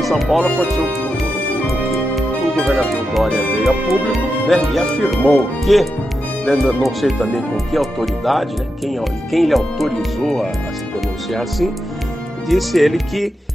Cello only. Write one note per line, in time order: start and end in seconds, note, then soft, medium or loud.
0.02 0.15 B3 medium
0.39 0.65 F4 medium
0.64 1.11 D#4 medium
1.12 1.62 D4 medium
1.61 2.36 C4 loud
2.34 2.61 D#4 medium
2.59 2.85 G4 loud
2.83 2.97 F4 loud
2.95 3.07 D#4 medium
3.31 3.54 D4 medium
3.55 4.05 C4 medium
4.04 4.29 A#3 medium
4.28 4.51 C4 medium
4.51 4.75 D#4 medium
4.77 5.00 D4 medium
5.01 5.51 C4 medium
5.49 5.98 A#3 medium
6.23 6.31 D#4 medium
6.48 6.71 D4 medium
6.71 6.85 C4 medium
6.83 6.97 A#3 medium
6.95 7.45 G#3 medium
7.46 8.44 F3 medium
8.97 9.92 A#3 soft
9.95 10.43 A#3 medium
10.44 10.92 G#3 medium
10.93 11.88 G#3 medium
11.90 12.35 A#3 medium
12.38 12.88 A#3 soft
12.87 13.18 D#3 soft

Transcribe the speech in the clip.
em São Paulo aconteceu o, o, o, o quê? O governador Dória veio a público né, e afirmou que né, não sei também com que autoridade, né, quem, quem lhe autorizou a, a, se pronunciar assim, disse ele que